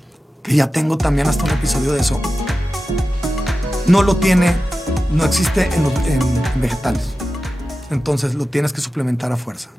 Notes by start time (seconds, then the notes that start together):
1.00 F4 C#5 C#6, kick, closed hi-hat, ride, shaker
1.15 snare
1.25 F#1 G#3 A#3 F4 F#4, open hi-hat, ride, shaker
1.39 closed hi-hat, high woodblock, shaker
1.49 G#4, kick, snare, clap, closed hi-hat, ride, shaker
1.64 F#1 G#3 A#3 G#4, closed hi-hat, ride
1.74 F4, open hi-hat, ride, shaker
1.88 snare, closed hi-hat, shaker
1.99 F#2 G#3 A#3 F4 F#4, kick, closed hi-hat, ride, shaker
2.14 closed hi-hat, shaker
2.24 F#1 G#4, open hi-hat, ride, high woodblock, shaker
2.39 G#3 A#3 G#4, snare, closed hi-hat, shaker
2.48 F#2 F4, kick, snare, clap, closed hi-hat, ride, shaker
2.74 F#4, open hi-hat, shaker
2.88 E1 G#3 A#3 F4, closed hi-hat, shaker
2.98 F#4, kick, closed hi-hat, ride, shaker
3.13 snare
3.23 E1 G#3 D#4 F#4, open hi-hat, ride, shaker
3.37 snare, closed hi-hat, high woodblock, shaker
3.48 E4, kick, snare, clap, closed hi-hat, ride, shaker
3.63 E1 G#3 D#4 B4, snare, closed hi-hat
3.73 F#4, open hi-hat, ride, shaker
3.87 snare, closed hi-hat, shaker
3.97 E2 G#3 D#4 F#4, kick, closed hi-hat, ride, shaker
4.12 closed hi-hat, shaker
4.22 E1 E4, open hi-hat, ride, high woodblock, shaker
4.37 G#3 D#4 B4, snare, closed hi-hat, shaker
4.47 D1 F#4, kick, snare, clap, closed hi-hat, ride, shaker
4.71 E4, open hi-hat, ride, shaker
4.86 D2 F#3 C#4 E4, snare, closed hi-hat, shaker
4.97 D3 F#4 C#5 E5 A5, kick, closed hi-hat, ride, shaker
5.11 snare
5.21 D2 F#3 C#4 E4 A4, open hi-hat, ride, shaker
5.36 closed hi-hat, high woodblock, shaker
5.46 E4, kick, snare, clap, closed hi-hat, ride, shaker
5.61 D2 F#3 C#4 A4, closed hi-hat, ride
5.71 F#4, open hi-hat, ride, shaker
5.86 snare, closed hi-hat, shaker
5.96 D1 F#3 C#4 E4 A4, kick, closed hi-hat, ride, shaker
6.10 closed hi-hat, shaker
6.21 D2 E4, open hi-hat, ride, high woodblock, shaker
6.35 F#3 C#4 A4, snare, closed hi-hat, shaker
6.45 D1 F#4, kick, snare, clap, closed hi-hat, ride, shaker
6.70 A4, open hi-hat, shaker
6.84 B1 F#3 C#4 E4, closed hi-hat, shaker
6.95 C#4 D#4 D#5 A#5, kick, closed hi-hat, ride, shaker
7.10 snare, shaker
7.19 B1 A#3 C#4 D#4 F#4, open hi-hat, ride, shaker
7.34 snare, closed hi-hat, high woodblock, shaker
7.44 A#4, kick, snare, clap, closed hi-hat, ride, shaker
7.59 B1 A#3 C#4 G#4, snare, closed hi-hat
7.69 D#4, open hi-hat, ride, shaker
7.84 snare, closed hi-hat, shaker
7.94 B1 A#3 C#4 D#4 F#4, kick, closed hi-hat, ride, shaker
8.08 closed hi-hat, shaker
8.19 F#1 A#4, open hi-hat, ride, high woodblock, shaker
8.34 A#3 C#4 G#4, snare, closed hi-hat, shaker
8.43 F#1 D#4, kick, snare, clap, closed hi-hat, ride, shaker
8.58 closed hi-hat
8.68 F#4, open hi-hat, ride, shaker
8.83 F#1 A#3 C#4 D#4, snare, shaker